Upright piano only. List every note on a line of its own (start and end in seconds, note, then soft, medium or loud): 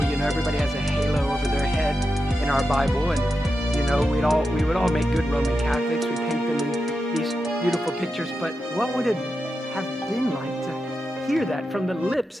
0.00 0.02 B3 loud
0.00 0.29 B3 medium
0.00 1.45 F4 medium
0.00 2.02 G4 medium
0.31 0.58 B4 medium
0.60 0.76 B3 medium
0.88 1.04 D5 medium
1.16 1.44 B3 medium
1.45 1.72 F4 medium
1.74 2.01 B3 loud
2.02 2.29 G4 medium
2.31 2.58 B3 loud
2.60 2.87 B4 medium
2.88 3.04 B3 medium
3.17 3.33 D5 medium
3.45 3.72 A#3 medium
3.74 4.01 F4 medium
4.02 4.29 A#3 loud
4.31 4.58 G#4 medium
4.60 4.87 A#3 loud
4.88 5.15 A#4 medium
5.17 5.33 A#3 medium
5.45 5.61 D5 medium
5.73 6.01 A#3 medium
6.02 6.29 F4 medium
6.31 6.58 A#3 loud
6.59 6.87 G#4 medium
6.88 7.15 A#3 loud
7.16 7.44 D4 medium
7.45 7.61 D5 medium
7.73 8.01 F4 loud
8.02 8.29 C4 medium
8.30 8.58 G4 medium
8.59 8.86 C4 medium
8.87 9.15 C5 medium
9.16 9.43 C4 medium
9.45 9.72 D#5 medium
9.73 9.90 C4 medium
10.02 10.18 G5 medium
10.31 10.58 C4 medium
10.59 10.86 G4 medium
10.88 11.15 C4 medium
11.16 11.44 C5 medium
11.45 11.72 C4 medium
11.74 12.01 D#5 medium
12.02 12.14 C4 medium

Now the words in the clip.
you know, everybody has a halo over their head in our Bible and you know, we'd all we would all make good Roman Catholics. We paint them in these beautiful pictures, but what would it have been like to hear that from the lips